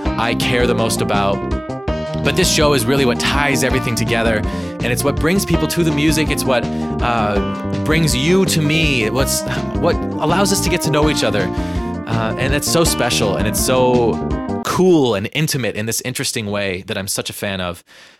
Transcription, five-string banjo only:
X:1
M:5/4
L:1/8
Q:1/4=164
K:Cdor
V:1 name="Five-string banjo"
C8- C z | E8- E2 | D8- D2 | E8- E2 |
D8- D z | E8- E2 | F8- F2 | D8- D2 |]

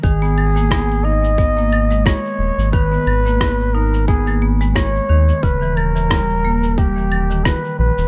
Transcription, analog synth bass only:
X:1
M:4/4
L:1/16
Q:"Swing 16ths" 1/4=89
K:none
V:1 name="Analog synth bass" clef=bass
_A,,,12 z2 _E,,, A,,,- | _A,,, z A,,,8- A,,,3 z _E,, z | _E,,,12 z2 _B,,, E,,, |]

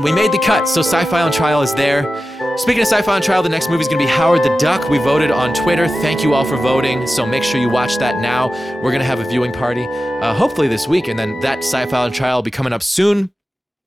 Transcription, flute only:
X:1
M:6/8
L:1/16
Q:3/8=50
K:Am
V:1 name="Flute"
c'4 b2 a2 g3 z | b2 a4 c'6 | b4 a f ^g2 ^f4 | b4 a2 g2 f3 z |
b4 a2 ^g6 |]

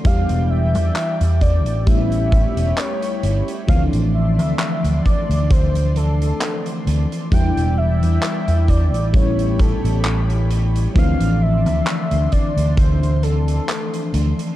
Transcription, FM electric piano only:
X:1
M:4/4
L:1/8
Q:"Swing 16ths" 1/4=66
K:Ddor
V:1 name="FM electric piano"
[E,G,B,DG]4 [G,A,B,^CE]4 | [E,F,A,CD]8 | [E,G,B,DE]4 [G,A,B,^CE]4 | [E,F,A,CD]8 |]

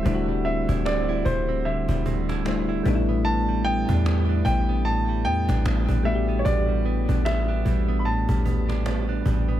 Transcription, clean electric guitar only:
X:1
M:4/4
L:1/16
Q:"Swing 16ths" 1/4=75
K:Ador
V:1 name="Clean electric guitar"
[D,G,CE] G, C E C E G, C D, G, C E C E A,, B, | A,, G, B, D B, D G, B, A,, G, B, D B, D G, B, | A,, G, B, D B, D G, B, A,, G, B, D B, D G, B, |]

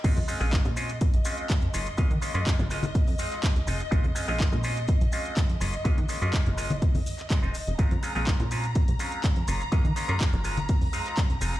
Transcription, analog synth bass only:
X:1
M:4/4
L:1/16
Q:1/4=124
K:Bbm
V:1 name="Analog synth bass" clef=bass
B,,, F,, z B,,, z B,,3 B,,, B,,, z3 F,, G,,, z | G,, E, z G,, z G,,,3 F,, F,, z3 C,, F,,, z | B,,, F,, z B,,, z B,,3 B,,, B,,, z3 F,, G,,, z | G,, E, z G,, z G,,,3 F,, F,, z3 F,,, F,,, F,,, |
B,,, F,, z B,,, z B,,3 B,,, B,,, z3 F,, G,,, z | G,, E, z G,, z G,,,3 F,, F,, z3 C,, F,,, z |]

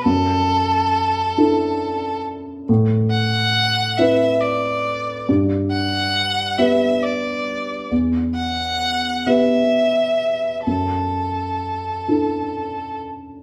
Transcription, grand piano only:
X:1
M:6/8
L:1/8
Q:3/8=46
K:Dmix
V:1 name="Grand piano"
F,,3 [DEA]3 | A,,3 [CEB]3 | G,,3 [B,GB]3 | E,,3 [B,GB]3 |
F,,3 [DEA]3 |]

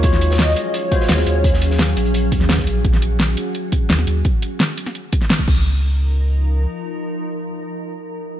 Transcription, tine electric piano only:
X:1
M:4/4
L:1/8
Q:1/4=171
K:Ebdor
V:1 name="Tine electric piano"
[A,FGd]4- [A,FGd] [A,FGc] z2 | z8 | z8 | z8 |
z8 | z8 |]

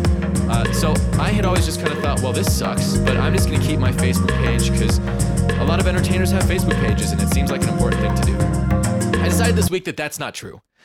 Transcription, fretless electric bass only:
X:1
M:4/4
L:1/16
Q:"Swing 16ths" 1/4=99
K:Bbdor
V:1 name="Fretless electric bass" clef=bass
E,,3 B,,,6- B,,, z4 G,,2 | C,, z2 G,,,6- G,,, F,,2 C,,4 | B,,,3 F,,,6- F,,, F,,, B,,,3 E,,2 | F,, z2 C,,6- C,, B,,2 F,,4 |]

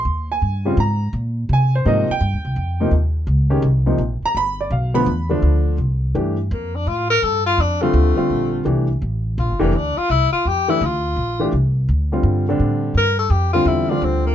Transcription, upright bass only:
X:1
M:4/4
L:1/8
Q:"Swing" 1/4=168
K:Ab
V:1 name="Upright bass" clef=bass
E,,2 G,,2 A,,2 B,,2 | C,2 A,, z (3G,, E,, C,, F,,2 | E,,2 D,,2 C,,2 B,,, z | G,,,2 =B,,,2 _F,,2 =D,,2 |
[K:Cmix] C,,2 G,,2 F,,2 A,,2 | G,,2 F,,2 D,, z B,,,2 | C,,2 A,,,2 (3B,,, G,,, F,,, D,, z | C,, z F,,2 D,,2 B,,,2 |
C,,2 D,,2 G,,2 A,,2 | G,,2 F,,2 E,,2 D,,2 |]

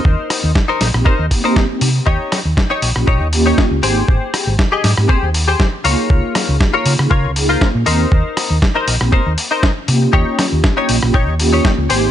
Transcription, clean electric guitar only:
X:1
M:4/4
L:1/16
Q:"Swing 16ths" 1/4=119
K:Ebmix
V:1 name="Clean electric guitar"
[EBc]4 z [EBc] z2 [EBc]2 z [EBc] z4 | [EGd]2 z3 [EGd] z2 [EGd]2 z [EGd] z2 [GAc]2- | [GAc]4 z [GAe] z2 [GAc]2 z [GAc] z2 [FBd]2- | [FBd]4 z [FBd] z2 [FBd]2 z [FBc] z2 [EBc]2- |
[EBc]4 z [EBc] z2 [EBc]2 z [EBc] z4 | [EGd]2 z3 [EGd] z2 [EGd]2 z [EGd] z2 [GAc]2 |]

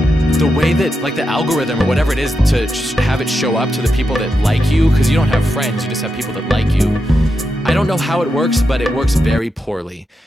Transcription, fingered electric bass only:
X:1
M:4/4
L:1/16
Q:"Swing 16ths" 1/4=102
K:Ebm
V:1 name="Fingered electric bass" clef=bass
E,,4 E,, z6 z G,, z3 | A,,, z3 A,,, z8 z A,,,2- | A,,,4 A,,, z6 z G,,, A,,, A,, z | E,, z3 E,, z8 z E,,2 |]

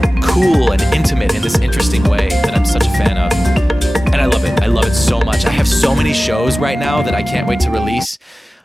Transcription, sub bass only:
X:1
M:4/4
L:1/16
Q:"Swing 16ths" 1/4=119
K:Bbmix
V:1 name="Sub bass" clef=bass
z C,, C,, z2 C,,4- C,, z4 C,,2 | C,,2 C,, z2 C,,4- C,, B,,, C,,4 C,, | z C,, C,, z2 C,,4- C,, z4 B,,, G,,, | z16 |]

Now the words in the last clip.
cool and intimate in this interesting way that I'm such a fan of and I love it. I love it so much. I have so many shows right now that I can't wait to release.